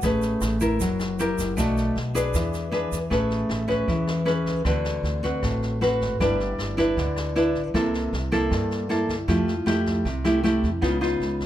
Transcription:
0.02 upright bass A1, nylon-string guitar A3 C#4 G#4 B4, kick, cross-stick, snare, shaker
0.22 snare, shaker
0.41 upright bass A1, cross-stick, snare, shaker
0.61 nylon-string guitar E4 A#4, kick, snare, shaker
0.80 upright bass F#1, nylon-string guitar F#3, kick, snare, shaker
0.99 cross-stick, snare, shaker
1.19 nylon-string guitar E4 G4 A#4, snare, shaker
1.38 upright bass F#1, kick, snare, shaker
1.57 upright bass B1, nylon-string guitar B2 A3 D4 F#4, kick, cross-stick, snare, shaker
1.77 snare, shaker
1.96 upright bass B1, snare
2.15 nylon-string guitar D4 G#4 B4, kick, snare, shaker
2.34 upright bass E2, nylon-string guitar E3, kick, cross-stick, snare, shaker
2.54 snare, shaker
2.71 nylon-string guitar D4 G#4 B4, snare
2.92 upright bass E2, kick, snare, shaker
3.10 upright bass A1, nylon-string guitar A3 C#4 G#4 B4, kick, cross-stick, snare
3.30 snare
3.49 upright bass A1, cross-stick, snare
3.68 nylon-string guitar C#4 G#4 B4, kick, snare
3.88 upright bass E2, nylon-string guitar E3, kick, snare
4.07 cross-stick, snare
4.25 nylon-string guitar C#4 G#4 B4, snare
4.46 upright bass C#2, kick, snare
4.65 upright bass D2, nylon-string guitar D3 C4 F#4 B4, kick, cross-stick, snare
4.84 snare
5.03 upright bass D2, snare
5.23 nylon-string guitar C4 F#4 B4, kick, snare
5.43 upright bass A1, nylon-string guitar A2, kick, cross-stick, snare
5.62 snare
5.81 nylon-string guitar C4 F#4 B4, snare
6.01 upright bass G#1, kick, snare
6.20 upright bass G1, nylon-string guitar G3 D4 E4 B4, kick, cross-stick, snare
6.40 snare
6.59 upright bass G1, cross-stick, snare
6.77 nylon-string guitar D4 E4 B4, kick, snare
6.97 upright bass D2, nylon-string guitar D3, kick, snare
7.16 cross-stick, snare
7.36 nylon-string guitar D4 E4 B4, snare
7.55 upright bass A1, kick, snare
7.74 upright bass C2, nylon-string guitar C3 A#3 E4 A4, kick, cross-stick, snare
7.94 snare
8.13 upright bass C2, snare
8.32 nylon-string guitar A#3 E4 A4, kick, snare
8.50 nylon-string guitar G2, upright bass G2, kick, cross-stick, snare
8.71 snare
8.89 nylon-string guitar A#3 E4 A4, snare
9.09 upright bass D2, kick, snare
9.28 upright bass F2, nylon-string guitar F3 A3 E4 G4, kick, cross-stick, snare
9.48 snare
9.66 upright bass F2, nylon-string guitar A3 E4 G4, cross-stick, snare
9.86 kick, snare
10.05 upright bass C2, nylon-string guitar C3, kick, snare
10.24 nylon-string guitar A3 E4 G4, cross-stick, snare
10.43 nylon-string guitar A3 E4 G4, snare
10.63 upright bass F2, kick, snare
10.81 upright bass C#2, nylon-string guitar C#3 B3 D#4 F4, kick, cross-stick, snare
11.01 nylon-string guitar B3 D#4 F4, snare
11.20 upright bass C#2, snare
11.40 kick, snare

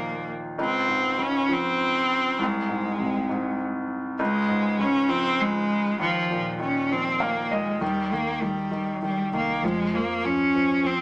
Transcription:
Already playing: grand piano D#2 A#2 D#3 F3, cello A#3
0.58 grand piano C#2, cello C4
0.88 grand piano G#2
1.19 grand piano C#3, cello C#4
1.49 grand piano F3
1.53 cello C4
2.39 grand piano C2, cello G#3
2.69 grand piano G#2
2.99 grand piano C3
3.29 grand piano G#2
4.19 grand piano C#2, cello G#3
4.49 grand piano G#2
4.79 grand piano C#3, cello C#4
5.08 grand piano F3, cello C4
5.40 cello G#3
6.00 grand piano D#2, cello F3
6.31 grand piano A#2
6.60 grand piano D#3, cello C#4
6.90 grand piano F3, cello C4
7.20 cello A#3, grand piano F5
7.51 cello G#3, grand piano D#5
7.81 fingered electric bass D#2, grand piano D#3, cello G3
8.12 grand piano D#3, cello A#3
8.42 grand piano D#3, cello G3
8.72 grand piano D#3
9.03 grand piano D#3, cello G3
9.32 fingered electric bass C2, grand piano D#3, cello A#3
9.62 fingered electric bass F2, grand piano F3, cello G#3
9.94 grand piano F3, cello A#3
10.24 grand piano F3, cello C#4
10.55 grand piano F3
10.83 grand piano F3, cello C4

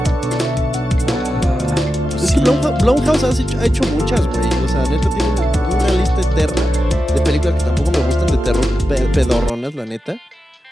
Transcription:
Already playing: ambient pad D3 A4 C#6, tine electric piano D4 A4 B4 C#5
0.04 analog synth bass B1, tine electric piano D4 A4 B4 D5, soft synth lead D5, kick, closed hi-hat, cabasa
0.23 analog synth bass B1, closed hi-hat, cabasa
0.32 snare, cabasa
0.40 soft synth lead E5, snare, closed hi-hat, cabasa
0.57 analog synth bass B1, kick, closed hi-hat
0.74 analog synth bass B1, soft synth lead F#5, closed hi-hat, cabasa
0.91 kick, closed hi-hat, cabasa
1.00 cabasa
1.08 analog synth bass B1, tine electric piano D4 A4 B4 C#5, snare, closed hi-hat
1.26 closed hi-hat, cabasa
1.34 analog synth bass A1
1.41 analog synth bass D2, tine electric piano F4 C5 D5, soft synth lead F5, kick, closed hi-hat, cabasa
1.60 analog synth bass D2, closed hi-hat, cabasa
1.69 cabasa
1.77 soft synth lead D5, snare, closed hi-hat, cabasa
1.94 analog synth bass D2, closed hi-hat
2.05 soft synth lead F5
2.11 analog synth bass D2, soft synth lead E5, closed hi-hat, cabasa
2.28 kick, closed hi-hat, cabasa
2.37 cabasa
2.45 tine electric piano F4 C5 D5 E5, snare, closed hi-hat
2.63 soft synth lead F5, closed hi-hat, cabasa
2.79 analog synth bass G1, tine electric piano A#3 F4 G4 A4, ambient pad A4, kick, closed hi-hat, cabasa
2.97 analog synth bass G1, closed hi-hat, cabasa
3.06 snare, cabasa
3.14 snare, closed hi-hat, cabasa
3.31 analog synth bass G1, kick, closed hi-hat
3.48 analog synth bass G1, closed hi-hat, cabasa
3.65 kick, closed hi-hat, cabasa
3.74 cabasa
3.83 analog synth bass G1, snare, closed hi-hat
3.99 tine electric piano A#3 F4 G4 A4, closed hi-hat, cabasa
4.16 analog synth bass B1, ambient pad D3 C#6, tine electric piano D4 A4 B4 C#5, kick, closed hi-hat, cabasa
4.34 analog synth bass B1, soft synth lead A5, closed hi-hat, cabasa
4.43 cabasa
4.51 snare, closed hi-hat, cabasa
4.68 analog synth bass B1, closed hi-hat
4.85 analog synth bass B1, soft synth lead A5, closed hi-hat, cabasa
5.03 kick, closed hi-hat, cabasa
5.12 cabasa
5.19 tine electric piano D4 A4 B4 C#5, snare, closed hi-hat
5.37 soft synth lead E5, closed hi-hat, cabasa
5.53 analog synth bass B1, tine electric piano D4 A4 B4 D5, soft synth lead F#5, kick, closed hi-hat, cabasa
5.71 analog synth bass B1, closed hi-hat, cabasa
5.80 snare, cabasa
5.88 soft synth lead F#5, snare, closed hi-hat, cabasa
6.05 analog synth bass B1, kick, closed hi-hat
6.23 analog synth bass B1, soft synth lead D5, closed hi-hat, cabasa
6.40 kick, closed hi-hat, cabasa
6.49 cabasa
6.57 analog synth bass B1, tine electric piano D4 A4 B4 C#5, snare, closed hi-hat
6.74 soft synth lead C5, closed hi-hat, cabasa
6.83 analog synth bass A1
6.90 analog synth bass D2, tine electric piano F4 C5 D5 E5, kick, closed hi-hat, cabasa
7.08 analog synth bass D2, closed hi-hat, cabasa
7.17 cabasa
7.26 snare, closed hi-hat, cabasa
7.43 analog synth bass D2, closed hi-hat
7.60 analog synth bass D2, closed hi-hat, cabasa
7.77 kick, closed hi-hat, cabasa
7.86 cabasa
7.94 tine electric piano F4 C5 D5 E5, snare, closed hi-hat
8.11 closed hi-hat, cabasa
8.27 analog synth bass G1, tine electric piano A#3 F4 G4 A4, ambient pad A4, kick, closed hi-hat, cabasa
8.46 analog synth bass G1, closed hi-hat, cabasa
8.55 snare, cabasa
8.63 snare, closed hi-hat, cabasa
8.80 analog synth bass G1, kick, closed hi-hat, cabasa
8.97 analog synth bass G1, closed hi-hat, cabasa
9.14 analog synth bass D2, kick, closed hi-hat, cabasa
9.23 cabasa
9.31 analog synth bass F1, tine electric piano A#3 F4 G4 A4, snare, closed hi-hat, cabasa

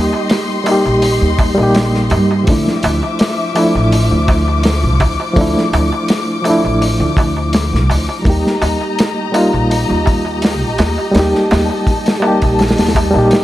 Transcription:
Already playing: upright bass D#2, reed electric piano G3 A#3 D#4 G4, string section G4 D#5 C6
0.13 darbuka tek
0.30 snare, open hi-hat, darbuka tek
0.64 reed electric piano G3 A#3, open hi-hat, darbuka tek
0.69 reed electric piano D#4 G4
0.85 upright bass A#1, darbuka tek
1.02 open hi-hat, darbuka tek
1.22 upright bass D#2
1.38 kick, open hi-hat, darbuka tek
1.55 upright bass A#1, reed electric piano G3 A#3, darbuka tek
1.60 reed electric piano D#4 G4
1.74 snare, open hi-hat, darbuka tek
1.95 snare
2.10 upright bass G2, open hi-hat, darbuka tek
2.31 darbuka tek
2.44 reed electric piano F3 A3, string section F3 E5 D6, kick, open hi-hat
2.48 upright bass D2, reed electric piano D4 E4, darbuka tek
2.67 snare
2.83 upright bass D2, open hi-hat, darbuka tek
3.03 darbuka tek
3.19 snare, open hi-hat, darbuka tek
3.55 reed electric piano F3 A3 D4 E4, open hi-hat, darbuka tek
3.75 upright bass A1, darbuka tek
3.92 open hi-hat, darbuka tek
4.11 upright bass D2
4.28 kick, open hi-hat, darbuka tek
4.48 darbuka tek
4.63 snare, open hi-hat, darbuka tek
4.83 upright bass C2
5.00 upright bass D2, kick, open hi-hat, darbuka tek
5.20 darbuka tek
5.33 upright bass D2, reed electric piano F3 A3, kick, open hi-hat, darbuka tek
5.38 reed electric piano D4 E4
5.58 snare
5.73 upright bass D2, open hi-hat, darbuka tek
5.92 darbuka tek
6.08 snare, open hi-hat, darbuka tek
6.42 reed electric piano F3 A3, open hi-hat, darbuka tek
6.47 reed electric piano D4 E4
6.64 upright bass A1, darbuka tek
6.81 open hi-hat, darbuka tek
7.00 upright bass D2
7.17 kick, open hi-hat, darbuka tek
7.37 darbuka tek
7.53 snare, open hi-hat, darbuka tek
7.73 upright bass C2, snare
7.90 upright bass D2, open hi-hat, darbuka tek
8.09 darbuka tek
8.22 upright bass D#2, reed electric piano G3 A#3, string section G4 D#5 A#5, kick, darbuka tek
8.26 reed electric piano D#4 G4, open hi-hat
8.47 snare
8.62 upright bass D#2, open hi-hat, darbuka tek
8.81 darbuka tek
8.98 snare, open hi-hat, darbuka tek
9.32 reed electric piano G3 A#3 D#4, open hi-hat, darbuka tek
9.36 reed electric piano F4
9.53 upright bass A#1, darbuka tek
9.70 open hi-hat, darbuka tek
9.90 upright bass D#2
10.06 kick, open hi-hat, darbuka tek
10.25 darbuka tek
10.42 snare, open hi-hat, darbuka tek
10.62 upright bass A#1
10.78 upright bass D#2, snare, open hi-hat, darbuka tek
10.98 darbuka tek
11.11 upright bass D#2, reed electric piano G3 A#3, string section A5, open hi-hat, darbuka tek
11.16 reed electric piano D#4 G4, snare
11.35 snare
11.51 upright bass D#2, snare, open hi-hat, darbuka tek
11.70 darbuka tek
11.87 kick, open hi-hat, darbuka tek
12.06 snare, open hi-hat
12.20 reed electric piano G3 A#3, darbuka tek
12.25 reed electric piano D#4 G4
12.42 upright bass A#1, kick, open hi-hat, darbuka tek
12.59 snare, open hi-hat, darbuka tek
12.68 snare, open hi-hat
12.78 upright bass D#2, snare, open hi-hat
12.86 snare, open hi-hat
12.95 kick, open hi-hat, darbuka tek
13.11 upright bass A#1, reed electric piano G3 A#3, darbuka tek
13.16 reed electric piano D#4 G4
13.31 snare, open hi-hat, darbuka tek

